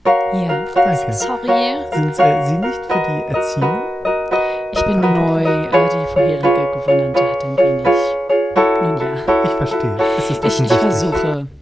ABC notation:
X:1
M:4/4
L:1/8
Q:"Swing" 1/4=85
K:F#
V:1 name="Ukulele"
[FAce] [FAe] [FAce] [FAe] [FAce] [FAe] [FAce] [FAe] | [FABd] [FAd] [FABd] [FAd] [FABd] [FAd] [FABd] [FAd] | [EGBc] [EGc] [EGBc] [EGc] [EGBc] [EGc] [EGBc] [EGc] | [=EF=Ac] [EFA] [EFAc] [EFA] [EFAc] [EFA] [EFAc] [EFA] |]